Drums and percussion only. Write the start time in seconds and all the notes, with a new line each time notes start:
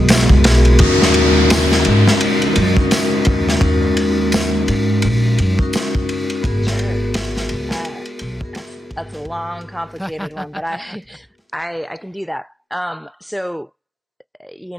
0.09 snare, ride, tambourine
0.29 kick
0.44 snare, ride
0.65 ride
0.79 kick, ride
1.02 snare
1.14 ride
1.50 snare, ride, tambourine
1.72 snare
1.85 ride
2.08 snare
2.21 ride
2.42 ride
2.56 ride
2.77 kick
2.91 snare, ride, tambourine
3.25 kick, ride
3.49 snare
3.61 kick, ride
3.97 ride
4.32 snare, ride, tambourine
4.68 ride
5.02 ride
5.39 ride
5.59 kick
5.73 snare, ride, tambourine
5.95 kick
6.09 ride
6.30 ride
6.44 kick, ride
6.67 snare
6.79 ride
7.14 snare, ride
7.37 snare
7.49 ride
7.71 snare
7.85 ride
8.05 ride
8.19 ride
8.41 kick
8.55 snare, ride
8.91 kick, ride
9.12 snare
9.25 kick, ride
9.61 ride
9.96 snare, ride
10.31 ride
10.67 ride
11.02 ride
11.24 kick
11.38 snare, ride
11.58 kick
11.73 ride
11.94 ride